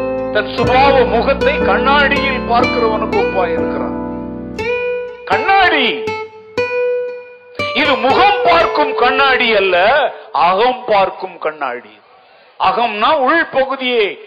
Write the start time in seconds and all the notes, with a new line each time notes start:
Already playing: A1 A2 C4 G4 A4 C5
0.58 C5
0.63 B1 B2 B3 D4 A4
0.67 B4
1.41 B4
1.60 A3 D4 A4
2.16 C5
2.59 B3 D4 E4
2.63 D5
3.12 B4
3.57 B3 D4 E4
4.59 B4
5.32 A4
6.07 A4
6.58 B4
7.59 D5
7.85 C5
8.10 B4
8.60 A4